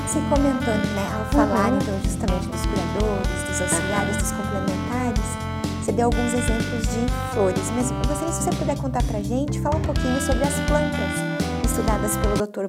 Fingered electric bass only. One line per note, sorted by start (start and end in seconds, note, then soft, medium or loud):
0.12 0.47 F1 medium
0.60 0.77 F1 medium
0.84 1.01 F1 medium
1.08 1.25 E1 medium
1.32 1.50 F1 medium
1.56 1.73 F1 medium
1.80 1.97 F1 medium
2.04 2.22 F1 medium
2.28 2.45 E1 medium
2.52 2.69 E1 medium
2.76 2.93 E1 medium
3.00 3.18 G1 medium
3.24 3.41 E1 medium
3.48 3.66 E1 medium
3.72 3.89 E1 loud
3.96 4.31 F1 medium
4.44 4.61 F1 loud
4.68 4.85 F1 medium
4.92 5.09 G1 medium
5.16 5.33 F1 medium
5.40 5.57 F1 medium
5.64 5.81 F1 loud
5.88 6.23 G1 medium
6.36 6.53 G1 loud
6.60 6.77 G1 loud
6.84 7.01 A1 medium
7.08 7.25 G1 loud
7.32 7.49 G1 medium
7.56 7.73 G1 medium
7.80 8.15 C2 medium
8.28 8.45 C2 medium
8.52 8.69 C2 medium
8.76 8.93 C2 medium
9.00 9.17 C2 medium
9.24 9.41 C2 medium
9.48 9.65 C2 medium
9.72 9.89 C2 medium
9.96 10.13 E2 loud
10.20 10.37 E2 medium
10.44 10.61 E2 loud
10.68 10.85 E2 medium
10.92 11.10 E2 medium
11.16 11.33 E3 medium
11.40 11.58 E2 loud
11.64 11.81 E2 medium
11.88 12.05 C2 medium
12.12 12.29 C2 medium
12.36 12.40 C2 medium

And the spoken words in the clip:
Você comentou, né, ao falar uhum. então justamente dos curadores, dos auxiliares, uhum. dos complementares, você deu alguns exemplos de flores, mas gostaria se você puder contar para a gente, falar um pouquinho sobre as plantas estudadas pelo Dr.